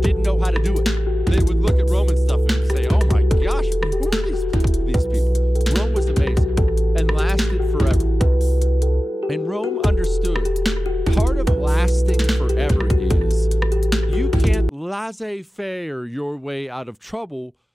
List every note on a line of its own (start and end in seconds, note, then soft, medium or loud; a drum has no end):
0.04 1.23 A1 loud
0.04 0.62 A4 loud
0.04 kick loud
0.04 closed hi-hat medium
0.24 closed hi-hat medium
0.45 closed hi-hat medium
0.56 cross-stick loud
0.66 0.82 G4 medium
0.66 closed hi-hat medium
0.76 closed hi-hat medium
0.86 snare loud
0.86 closed hi-hat medium
1.07 1.23 F#4 medium
1.26 1.37 A1 loud
1.26 1.65 E4 loud
1.26 kick medium
1.26 closed hi-hat soft
1.34 closed hi-hat medium
1.38 1.66 A1 loud
1.38 kick loud
1.38 closed hi-hat medium
1.47 closed hi-hat medium
1.67 2.86 C2 loud
1.67 2.25 B4 loud
1.67 kick loud
1.67 closed hi-hat medium
1.88 open hi-hat medium
2.08 closed hi-hat medium
2.29 2.45 A4 medium
2.29 closed hi-hat medium
2.49 snare loud
2.49 closed hi-hat medium
2.70 3.08 G4 medium
2.70 cross-stick medium
2.70 closed hi-hat medium
2.77 closed hi-hat medium
2.83 closed hi-hat soft
2.90 3.10 C2 loud
2.90 kick medium
2.90 closed hi-hat soft
3.01 cross-stick medium
3.01 closed hi-hat medium
3.10 3.30 C2 loud
3.10 3.27 F#4 medium
3.10 kick medium
3.10 closed hi-hat medium
3.31 4.49 E1 loud
3.31 3.88 A4 loud
3.31 kick loud
3.31 closed hi-hat medium
3.51 closed hi-hat medium
3.72 closed hi-hat medium
3.83 cross-stick loud
3.92 4.09 G4 medium
3.92 closed hi-hat medium
4.03 closed hi-hat medium
4.13 snare loud
4.13 closed hi-hat medium
4.33 4.49 F#4 medium
4.53 4.64 E1 loud
4.53 4.92 E4 loud
4.53 kick medium
4.53 closed hi-hat soft
4.60 4.93 E1 loud
4.60 kick medium
4.60 closed hi-hat medium
4.67 closed hi-hat medium
4.74 closed hi-hat medium
4.94 6.13 B1 loud
4.94 5.52 B4 loud
4.94 kick loud
4.94 closed hi-hat medium
5.14 open hi-hat medium
5.35 closed hi-hat medium
5.55 5.72 A4 medium
5.55 closed hi-hat soft
5.61 closed hi-hat medium
5.66 snare medium
5.66 closed hi-hat medium
5.71 closed hi-hat medium
5.76 snare loud
5.76 closed hi-hat medium
5.96 6.35 G4 medium
5.96 closed hi-hat medium
6.16 6.36 B1 loud
6.16 kick medium
6.16 closed hi-hat medium
6.27 cross-stick medium
6.37 6.57 B1 loud
6.37 6.54 F#4 medium
6.37 kick medium
6.37 closed hi-hat medium
6.57 7.76 A1 loud
6.57 7.15 A4 loud
6.57 kick loud
6.57 closed hi-hat medium
6.77 closed hi-hat medium
6.98 closed hi-hat medium
7.09 cross-stick loud
7.18 7.35 G4 medium
7.18 closed hi-hat medium
7.29 closed hi-hat medium
7.39 snare loud
7.39 closed hi-hat medium
7.60 7.76 F#4 medium
7.80 7.90 A1 loud
7.80 8.18 E4 loud
7.80 kick medium
7.80 closed hi-hat soft
7.87 8.20 A1 loud
7.87 closed hi-hat medium
7.91 kick medium
7.91 closed hi-hat medium
8.00 closed hi-hat medium
8.20 8.99 C2 loud
8.20 8.78 B4 loud
8.20 kick loud
8.20 closed hi-hat medium
8.41 open hi-hat medium
8.62 closed hi-hat medium
8.82 8.99 A4 medium
8.82 closed hi-hat medium
9.23 9.61 G4 medium
9.64 9.80 F#4 medium
9.84 11.02 E1 loud
9.84 10.41 A4 loud
9.84 kick loud
9.84 closed hi-hat medium
10.04 closed hi-hat medium
10.25 closed hi-hat medium
10.36 cross-stick loud
10.45 10.62 G4 medium
10.45 closed hi-hat medium
10.56 closed hi-hat medium
10.66 snare loud
10.66 closed hi-hat medium
10.86 11.02 F#4 medium
11.06 11.17 E1 loud
11.06 11.45 E4 medium
11.06 kick medium
11.06 closed hi-hat soft
11.13 11.46 E1 loud
11.13 kick loud
11.13 closed hi-hat medium
11.20 closed hi-hat medium
11.27 closed hi-hat medium
11.47 12.66 B1 loud
11.47 12.05 B4 loud
11.47 kick loud
11.47 closed hi-hat medium
11.67 open hi-hat medium
11.88 closed hi-hat medium
12.08 12.25 A4 medium
12.08 closed hi-hat soft
12.14 closed hi-hat medium
12.19 snare medium
12.19 closed hi-hat medium
12.24 closed hi-hat medium
12.29 snare loud
12.29 closed hi-hat medium
12.49 12.88 G4 medium
12.49 closed hi-hat medium
12.69 12.89 B1 loud
12.69 kick medium
12.69 closed hi-hat medium
12.80 cross-stick medium
12.90 13.10 B1 loud
12.90 13.07 F#4 medium
12.90 kick medium
12.90 closed hi-hat medium
13.10 14.29 A1 loud
13.10 13.68 A4 loud
13.10 kick loud
13.10 closed hi-hat medium
13.31 closed hi-hat medium
13.51 closed hi-hat medium
13.62 cross-stick loud
13.72 13.88 G4 medium
13.72 closed hi-hat medium
13.83 closed hi-hat medium
13.92 snare loud
13.92 closed hi-hat medium
14.13 14.29 F#4 medium
14.33 14.43 A1 loud
14.33 14.69 E4 loud
14.33 kick medium
14.33 closed hi-hat soft
14.40 14.69 A1 loud
14.40 kick loud
14.40 closed hi-hat medium
14.47 closed hi-hat medium
14.53 closed hi-hat medium